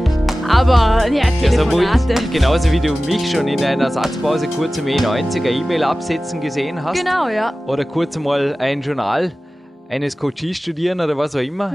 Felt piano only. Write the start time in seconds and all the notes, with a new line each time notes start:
Already playing: F3 A#3 D#4 F4
0.06 D#4
0.30 F3
0.53 F4
1.23 F3
1.47 G#3
1.70 F3
1.94 C4
2.18 F3
2.40 F4
3.11 F3
3.34 G#3
3.58 F3
3.82 C4
4.04 F3
4.28 F4
4.92 F3 G#3
5.00 C4
5.04 F4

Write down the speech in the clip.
Aber ja, Also, wo Telefonate. genauso wie du mich schon in einer Satzpause kurz am E90 eine E-Mail absetzen gesehen hast. genau, ja. Oder kurz mal ein Journal eines Coaches studieren oder was auch immer.